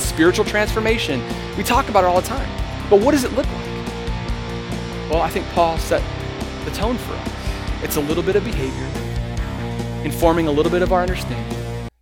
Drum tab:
CC |x-x-x-x-x-x-x-x-|x-x-x-x-x-x-x-x-|x-x-x-x-x-x-x-x-|x-x-x-x-x-x-x-x-|
HH |----------------|----------------|----------------|----------------|
SD |----o-------o---|-o--o-------o---|----o-------o---|-o--o-------o---|
BD |o-----o-o-------|o-----o-o-------|o-----o-o-------|o-----o-o-------|

CC |x-x-x-x-x-x-x-x-|x---------------|----------------|
HH |----------------|----o---o---o---|o---o---o---o---|
SD |----o-------o---|----o------oo---|----o-------o---|
BD |o-----o-o-------|o-----o-o-------|o-----o-o-------|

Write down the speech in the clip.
Spiritual transformation. We talk about it all the time. But what does it look like? Well, I think Paul set the tone for us. It's a little bit of behavior, informing a little bit of our understanding,